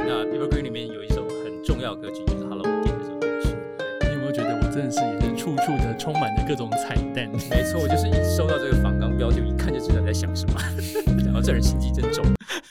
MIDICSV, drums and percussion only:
0, 0, Header, 1, 2, 480
1, 0, Start_track
1, 0, Tempo, 586510
1, 420, Time_signature, 4, 2, 24, 8
1, 10113, End_track
2, 0, Start_track
2, 0, Title_t, "Drums"
2, 422, Note_on_c, 9, 36, 63
2, 504, Note_off_c, 9, 36, 0
2, 901, Note_on_c, 9, 36, 68
2, 983, Note_off_c, 9, 36, 0
2, 1381, Note_on_c, 9, 36, 66
2, 1463, Note_off_c, 9, 36, 0
2, 1861, Note_on_c, 9, 36, 66
2, 1943, Note_off_c, 9, 36, 0
2, 2341, Note_on_c, 9, 36, 60
2, 2423, Note_off_c, 9, 36, 0
2, 2820, Note_on_c, 9, 36, 65
2, 2902, Note_off_c, 9, 36, 0
2, 3299, Note_on_c, 9, 36, 66
2, 3381, Note_off_c, 9, 36, 0
2, 3780, Note_on_c, 9, 36, 69
2, 3862, Note_off_c, 9, 36, 0
2, 4260, Note_on_c, 9, 36, 64
2, 4342, Note_off_c, 9, 36, 0
2, 4739, Note_on_c, 9, 36, 65
2, 4820, Note_off_c, 9, 36, 0
2, 5216, Note_on_c, 9, 36, 66
2, 5298, Note_off_c, 9, 36, 0
2, 5696, Note_on_c, 9, 36, 71
2, 5778, Note_off_c, 9, 36, 0
2, 6176, Note_on_c, 9, 36, 63
2, 6257, Note_off_c, 9, 36, 0
2, 6656, Note_on_c, 9, 36, 63
2, 6738, Note_off_c, 9, 36, 0
2, 7137, Note_on_c, 9, 36, 64
2, 7219, Note_off_c, 9, 36, 0
2, 7618, Note_on_c, 9, 36, 72
2, 7699, Note_off_c, 9, 36, 0
2, 8098, Note_on_c, 9, 36, 62
2, 8180, Note_off_c, 9, 36, 0
2, 8578, Note_on_c, 9, 36, 68
2, 8660, Note_off_c, 9, 36, 0
2, 9058, Note_on_c, 9, 36, 64
2, 9140, Note_off_c, 9, 36, 0
2, 9537, Note_on_c, 9, 36, 69
2, 9619, Note_off_c, 9, 36, 0
2, 10016, Note_on_c, 9, 36, 65
2, 10098, Note_off_c, 9, 36, 0
2, 10113, End_track
0, 0, End_of_file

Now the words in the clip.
那 Evergreen 里面有一首很重要的歌曲，就是 Hello Again 这首歌曲。对你有没有觉得我真的是也是处处的充满着各种彩蛋？没错，我就是一收到这个仿钢标题，一看就知道你在想什么。讲到这人心机真重，